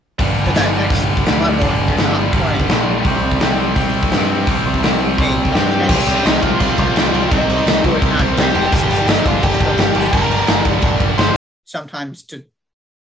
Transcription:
0.19 picked electric bass G1, distorted electric guitar G2 D3 G3, kick, open hi-hat
0.39 picked electric bass G1
0.46 kick
0.53 picked electric bass G1, distorted electric guitar G2 D3 G3, snare, open hi-hat
0.73 distorted electric guitar G2 D3 G3
0.89 picked electric bass G1, distorted electric guitar G2 D3 G3, kick, open hi-hat
1.17 kick
1.26 picked electric bass D2, distorted electric guitar G2 D3 G3, snare, open hi-hat
1.45 distorted electric guitar G2 D3 G3
1.61 picked electric bass G1, distorted electric guitar G2 D3 G3, kick, open hi-hat
1.80 picked electric bass G1
1.88 kick
1.97 picked electric bass G1, distorted electric guitar G2 D3 G3, snare, open hi-hat
2.16 distorted electric guitar G2 D3 G3
2.32 picked electric bass G1, distorted electric guitar G2 D3 G3, kick, open hi-hat
2.60 kick
2.69 picked electric bass A#1, distorted electric guitar G2 D3 G3, snare, open hi-hat
2.87 distorted electric guitar G2 D3 G3
3.05 picked electric bass C2, distorted electric guitar C3 G3 C4, kick, open hi-hat
3.23 picked electric bass C2
3.31 kick
3.40 picked electric bass C2, distorted electric guitar C3 G3 C4, snare, open hi-hat
3.58 distorted electric guitar C3 G3 C4
3.76 picked electric bass C2, distorted electric guitar C3 G3 C4, kick, open hi-hat
4.03 kick
4.11 picked electric bass G2, distorted electric guitar C3 G3, snare, open hi-hat
4.15 distorted electric guitar C4
4.31 distorted electric guitar C3 G3 C4
4.46 picked electric bass C2, distorted electric guitar C3 G3 C4, kick, open hi-hat
4.66 picked electric bass C2
4.74 kick
4.83 picked electric bass C2, distorted electric guitar C3 G3 C4, snare, open hi-hat
5.00 distorted electric guitar C3 G3 C4
5.17 picked electric bass C2, distorted electric guitar C3 G3 C4, kick, open hi-hat
5.45 kick
5.52 picked electric bass G2, distorted electric guitar C3 G3 C4, lead electric guitar G4 G5, snare, open hi-hat
5.70 distorted electric guitar C3 G3 C4
5.87 picked electric bass C2, distorted electric guitar C3 G3 C4, lead electric guitar G4 G5, kick, crash
6.07 picked electric bass C2, crash
6.25 picked electric bass C2, lead electric guitar D#4 D#5, snare, crash
6.42 picked electric bass C2, lead electric guitar F4 F5, kick, crash
6.60 picked electric bass C2, lead electric guitar F4 F5, kick, crash
6.78 picked electric bass C2, kick, crash
6.96 picked electric bass C2, snare, crash
7.13 picked electric bass C2, distorted electric guitar C3 G3 C4, crash
7.30 picked electric bass C2, distorted electric guitar C3 G3 C4, lead electric guitar D#4 D#5, kick, crash
7.48 picked electric bass C2, crash
7.66 picked electric bass C2, snare, crash
7.84 picked electric bass C2, kick, crash
8.02 picked electric bass C2, kick, crash
8.19 picked electric bass C2, kick, crash
8.37 picked electric bass C2, lead electric guitar G4, snare, crash
8.42 lead electric guitar G5
8.54 picked electric bass F1, distorted electric guitar C3 G3 C4, crash
8.72 picked electric bass G1, distorted electric guitar G2 D3 G3, lead electric guitar G4, kick, crash
8.76 lead electric guitar G5
8.88 picked electric bass G1, crash
9.06 picked electric bass G1, lead electric guitar D#4 D#5, snare, crash
9.25 picked electric bass G1, lead electric guitar F4 F5, kick, crash
9.43 picked electric bass G1, lead electric guitar G4 G5, kick, crash
9.60 picked electric bass G1, kick, crash
9.77 picked electric bass G1, snare, crash
9.94 picked electric bass G1, distorted electric guitar G2 D3 G3, crash
10.13 picked electric bass G1, distorted electric guitar G2 D3 G3, lead electric guitar A#4 A#5, kick, crash
10.30 picked electric bass G1, crash
10.47 picked electric bass G1, snare, crash
10.65 picked electric bass G1, kick, crash
10.82 picked electric bass G1, kick, crash
11.00 picked electric bass G1, kick, crash
11.18 picked electric bass G1, lead electric guitar C5 C6, snare, crash

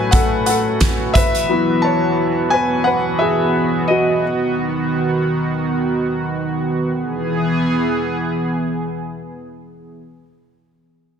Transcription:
Already playing: analog synth pad A2 A3 F#4, grand piano F#3 A3 F#4 A4 B4 C#5 F#5 G#5 A5
0.11 grand piano A4 F#5, kick, closed hi-hat
0.46 grand piano A4 F#5, closed hi-hat
0.80 kick, snare, closed hi-hat
1.14 analog synth pad E3 B3, grand piano B4 E5, kick, closed hi-hat
1.35 closed hi-hat
1.49 grand piano F#3 B3 E4
1.82 grand piano C#5 A5
2.50 grand piano B4 G#5
2.84 grand piano B4 F#5
3.19 grand piano G#4 E5
3.88 grand piano F#4 D#5
4.22 analog synth pad D#3
6.96 analog synth pad E3 B3 G#4

